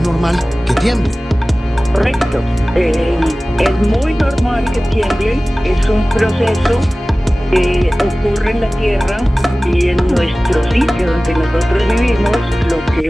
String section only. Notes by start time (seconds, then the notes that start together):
Already playing: C#3 A#3 F4
4.38 C3 G#3
10.16 C#3 A#3 F4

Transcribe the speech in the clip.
normal que tiemble. Correcto. Eh, es muy normal que tiemble, es un proceso que ocurre en la Tierra y en nuestro sitio donde nosotros vivimos, lo que